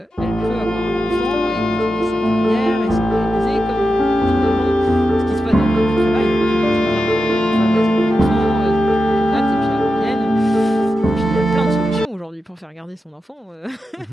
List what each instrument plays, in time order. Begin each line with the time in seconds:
0.17 grand piano A1, violin F4
0.41 grand piano A4
0.65 grand piano F4
0.87 grand piano G4
1.10 grand piano F4
1.33 grand piano D4
1.55 grand piano A2
1.78 grand piano A4
2.00 grand piano F4
2.22 grand piano A2
2.44 grand piano A4
2.66 grand piano F4
2.87 grand piano A1, violin G4
3.11 grand piano A4
3.33 grand piano G4
3.54 grand piano A4
3.77 grand piano G4
3.99 grand piano C#4
4.21 grand piano E2
4.43 grand piano A4
4.65 grand piano G4
4.87 grand piano E2
5.09 grand piano A4
5.31 grand piano G4
5.52 grand piano D2, violin F4
5.75 grand piano A4
5.96 grand piano F4
6.19 grand piano G4
6.41 grand piano F4
6.63 grand piano D4
6.85 grand piano A2
7.08 grand piano A4
7.30 grand piano F4
7.53 grand piano A2
7.75 grand piano A4
7.98 grand piano F4
8.19 grand piano D2, violin G4
8.42 grand piano A4
8.65 grand piano G4
8.88 grand piano A4
9.10 grand piano G4
9.33 grand piano C#4
9.56 grand piano A2
9.79 grand piano A4
10.03 grand piano G4
10.28 grand piano A2
10.54 grand piano A4
10.79 grand piano G4
11.02 grand piano D2, cello F3, violin A4
11.35 grand piano A4
11.67 grand piano D4
11.97 cello E3, grand piano A4, violin A4 A5